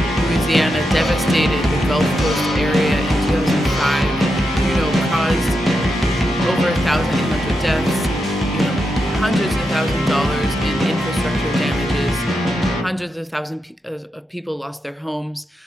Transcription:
0.00 A#2 F3 A#3
0.17 A#1 A#2 F3 A#3, kick, open hi-hat
0.36 kick
0.53 A#1 A#2 F3 A#3, snare, open hi-hat
0.71 E1 A#2 F3 A#3
0.89 F1 F2 C3 F3, kick, crash
1.09 kick
1.27 F1 F2 C3 F3, snare, open hi-hat
1.45 F2 C3 F3, kick
1.64 F1 F2 C3 F3, kick, open hi-hat
1.82 kick
2.00 F1 F2 C3 F3, snare, open hi-hat
2.17 G1 G2 D3 G3, kick, crash
2.36 G1 G2 D3 G3
2.56 kick
2.72 G1 G2 D3 G3, snare, open hi-hat
2.90 G2 D3 G3, kick
3.08 G1 G2 D3 G3, kick, open hi-hat
3.29 kick
3.46 G1 G2 D3 G3, snare, open hi-hat
3.64 C2 C3 G3 C4, kick, crash
3.83 C2 C3 G3 C4
4.02 kick
4.20 C2 C3 G3 C4, snare, open hi-hat
4.38 C3 G3 C4, kick
4.56 C2 C3 G3 C4, kick, open hi-hat
4.75 kick
4.93 C2 C3 G3 C4, snare, open hi-hat
5.10 C2 C3 G3 C4
5.29 A#1 A#2 F3 A#3, kick, open hi-hat
5.48 kick
5.65 A#1 A#2 F3 A#3, snare, open hi-hat
5.83 A#2 F3 A#3, kick
6.02 A#1 A#2 F3 A#3, kick, open hi-hat
6.21 kick
6.39 A#1 A#2 F3 A#3, snare
6.57 D#2 A#2 F3 A#3, snare
6.75 F1 F2 C3 F3, kick, open hi-hat
6.94 F1 F2 C3 F3, kick, open hi-hat
7.12 F1 F2 C3 F3, snare, open hi-hat
7.31 D#2 F2 C3 F3, kick, open hi-hat
7.49 F1 F2 C3 F3, kick, open hi-hat
7.67 F1 F2 C3 F3, kick, open hi-hat
7.86 C2 F2 C3 F3, snare, open hi-hat
8.04 G1 G2 D3 G3, kick, open hi-hat
8.22 G1 G2 D3 G3, open hi-hat
8.41 G1 G2 D3 G3, kick, open hi-hat
8.59 G1 G2 D3 G3, snare, open hi-hat
8.77 G1 G2 D3 G3, kick, open hi-hat
8.96 G1 G2 D3 G3, kick, open hi-hat
9.14 G2 D3 G3, kick, open hi-hat
9.32 D2 G2 D3 G3, snare, open hi-hat
9.51 C2 C3 G3 C4, kick, open hi-hat
9.69 C2 C3 G3 C4, open hi-hat
9.88 C2 C3 G3 C4, kick, open hi-hat
10.06 C2 C3 G3 C4, snare, open hi-hat
10.25 A#2 C3 G3 C4, kick, open hi-hat
10.43 C2 C3 G3 C4, kick, open hi-hat
10.61 C2 C3 G3 C4, kick, open hi-hat
10.79 G2 C3 G3 C4, snare, open hi-hat
10.98 C2 C3 G3 C4, open hi-hat
11.17 A#1 A#2 F3 A#3, kick, open hi-hat
11.35 A#1 A#2 F3 A#3, kick, open hi-hat
11.53 A#1 A#2 F3 A#3, snare, open hi-hat
11.72 A#1 A#2 F3 A#3, kick, open hi-hat
11.89 A#1 A#2 F3 A#3, kick, open hi-hat
12.08 A#2 F3 A#3, kick, open hi-hat
12.26 F2 A#2 F3 A#3, snare
12.44 A#1 A#2 F3 A#3, snare
12.61 A#1 A#2 F3 A#3, kick, snare, crash

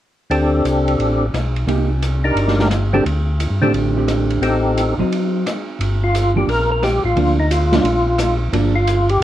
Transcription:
0.30 D2 C4 D4 G4 A4, ride
0.64 C2, hi-hat pedal, ride
0.88 ride
0.98 A1, ride
1.33 B1, cross-stick, hi-hat pedal, ride
1.56 ride
1.67 C2 A#3 D#4 G4, ride
2.03 hi-hat pedal, ride
2.24 D4 D#4 G4 A#4
2.35 G1, ride
2.48 snare
2.59 snare
2.71 cross-stick, hi-hat pedal, ride
2.93 D3 A3 C4 D4 G4 A4
3.05 D2, ride
3.40 hi-hat pedal, ride
3.50 G2
3.62 A2 D3 A3 C4 D4 G4 A4
3.74 A1, ride
3.96 D3 A3 C4 G4
4.08 cross-stick, hi-hat pedal, ride
4.31 ride
4.41 A1 C4 D#4 G4 A4, ride
4.78 hi-hat pedal, ride
4.97 A1 F#3 C4 D#4
5.12 ride
5.46 cross-stick, hi-hat pedal, ride
5.79 G1, ride
6.03 F4
6.14 hi-hat pedal, ride
6.36 F3 A#3 D4 G4
6.47 A#1 A#4, ride
6.72 A#4
6.83 G4, cross-stick, hi-hat pedal, ride
7.04 A1 F4
7.16 D2 F3 A#3 D4, ride
7.40 D#4
7.51 F4, hi-hat pedal, ride
7.72 F3 A#3 D4, snare, ride
7.83 A#1, ride
8.18 cross-stick, hi-hat pedal, ride
8.52 G1 F3 A#3 D4, ride
8.76 F4
8.87 hi-hat pedal, ride
9.09 G4, ride

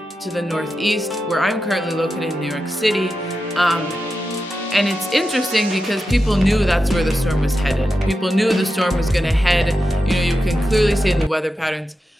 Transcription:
Already playing: G3 D4 G4, riser
0.00 C5
0.10 closed hi-hat
0.31 closed hi-hat
0.43 F5 G5
0.50 A3 A4, closed hi-hat
0.71 closed hi-hat
0.90 closed hi-hat
1.10 A3 A4, closed hi-hat
1.14 closed hi-hat
1.17 closed hi-hat
1.31 F3 C4 A4, closed hi-hat
1.51 closed hi-hat
1.69 G3 G4 A4 G5, closed hi-hat
1.81 D5
1.91 closed hi-hat
2.11 closed hi-hat
2.31 closed hi-hat
2.51 closed hi-hat
2.71 closed hi-hat
2.74 closed hi-hat
2.77 closed hi-hat
2.90 A#2 F3 A#3 D4 F4, closed hi-hat
3.11 closed hi-hat
3.31 closed hi-hat
3.51 closed hi-hat
3.70 F3 F4, closed hi-hat
3.91 closed hi-hat
4.11 closed hi-hat
4.31 closed hi-hat
4.34 closed hi-hat
4.37 closed hi-hat
4.50 D3 F#3 A3 F#4, closed hi-hat
4.71 closed hi-hat
4.90 F#3 F#4, closed hi-hat
5.11 closed hi-hat
5.30 F#3 F#4, closed hi-hat
5.50 F#3 F#4, closed hi-hat
5.71 snare
5.84 snare
5.97 snare
6.11 G1 A3 A#3 G4 C5, kick, closed hi-hat, crash
6.31 closed hi-hat
6.41 G1, finger snap
6.51 closed hi-hat
6.57 A#5
6.71 G1 F5, closed hi-hat
6.91 F1, snare, closed hi-hat
7.10 finger snap, closed hi-hat
7.31 G1, closed hi-hat
7.51 closed hi-hat
7.54 closed hi-hat
7.57 closed hi-hat
7.71 G1, closed hi-hat
7.91 closed hi-hat
8.01 finger snap
8.11 closed hi-hat
8.31 closed hi-hat
8.51 snare, closed hi-hat
8.70 closed hi-hat
8.81 finger snap
8.91 G1, closed hi-hat
9.11 kick, closed hi-hat
9.14 closed hi-hat
9.17 closed hi-hat
9.30 G1, kick, closed hi-hat
9.51 closed hi-hat
9.61 G1, finger snap
9.71 closed hi-hat
9.77 G5
9.91 G1, closed hi-hat
10.11 F1, snare, closed hi-hat
10.31 finger snap, closed hi-hat
10.51 G1, closed hi-hat
10.71 closed hi-hat
10.74 closed hi-hat
10.77 closed hi-hat
10.91 G1, closed hi-hat
11.11 closed hi-hat
11.21 finger snap

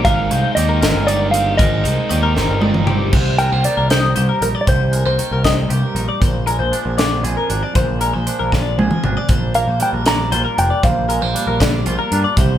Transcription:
Already playing: D#3
0.04 G#1 G#2 D#3 G#3 A#3 D#4 A#4 F5, kick, closed hi-hat
0.30 C2 G#3 A#3 D#4 C5, closed hi-hat
0.55 D#2 D#3 G#3 A#3 D#4 G4 D5 D#5, closed hi-hat
0.69 A#4
0.81 G#1 G#3 A#3 C4 D#4 A#4, snare, closed hi-hat
0.96 G1
1.06 D#3 G#3 A#3 D#4 D5, closed hi-hat
1.20 A#4
1.31 G#3 A#3 C4 D#4 G4 F5, closed hi-hat
1.57 G#1 G#2 D#3 G#3 A#3 D#4 A#4 D#5, kick, closed hi-hat
1.83 C2 G#3 A#3 D#4 C5, closed hi-hat
2.09 D#2 D#3 G#3 A#3 D#4 G4 D5, closed hi-hat
2.23 A#4
2.35 G#1 G#3 A#3 C4 D#4 A#4, snare
2.50 G1
2.61 D#3 G#3 A#3 D#4 D5, high tom
2.74 A#4, mid tom
2.87 G#3 A#3 C4 D#4 G4, mid tom
3.13 C2 C3 C5, kick, crash
3.38 G#3 A#4 G5, closed hi-hat
3.51 C2 A#3 C5
3.64 D#3 D#4 D5, closed hi-hat
3.77 C2 A#4
3.90 C5 D#5, snare, closed hi-hat
4.16 C2 G2 G4 C5, closed hi-hat
4.29 A#4
4.41 A#1 D#4 A#4, closed hi-hat
4.55 D5
4.61 D5
4.67 C2 C3 C5, kick, closed hi-hat
4.92 G#3 A#4, closed hi-hat
5.05 C2 A#3 C5
5.18 D#3 D#4, closed hi-hat
5.31 C2 A#4
5.44 D#5, kick, snare, closed hi-hat
5.69 C2 G2 G4 C5, closed hi-hat
5.83 A#4
5.95 A#1 D#4, closed hi-hat
6.09 D5
6.20 A#1 A#2 C5, kick, closed hi-hat
6.46 G#3 A#4, closed hi-hat
6.59 A#1 C5
6.72 F3 D4, closed hi-hat
6.85 A#1 A#4
6.98 D5, snare, closed hi-hat
7.23 A#1 F2 G#4 C5, closed hi-hat
7.37 A#4
7.49 G#1 D4, closed hi-hat
7.63 D5
7.74 A#1 A#2 C5, kick, closed hi-hat
8.00 G#3 A#4, closed hi-hat
8.14 A#1 C5
8.26 F3 D4, closed hi-hat
8.39 A#1 A#4
8.52 D5, kick, snare
8.78 A#1 F2 G#4 C5, high tom
8.91 A#4, mid tom
9.04 G#1 D4, mid tom
9.17 D5
9.29 A#1 A#2 C5, kick, closed hi-hat
9.54 A#3 A#4 F5, closed hi-hat
9.68 A#1 C5
9.80 G3 D4 G5, closed hi-hat
9.93 A#1 A#4
10.06 D5 A#5, snare, closed hi-hat
10.31 A#1 A#2 F4 C5, closed hi-hat
10.45 A#4
10.57 F1 D4 G5, closed hi-hat
10.70 D5
10.83 A#1 A#2 C5 F5, kick, closed hi-hat
11.09 G#3 A#4, closed hi-hat
11.21 A#1 A#3 C5
11.34 G3 D4, closed hi-hat
11.47 A#1 A#4
11.60 D5, kick, snare, closed hi-hat
11.85 A#1 A#2 F4 C5, closed hi-hat
11.99 A#4
12.12 G2 D4, closed hi-hat
12.24 D5
12.37 C2 C3 C5, kick, closed hi-hat

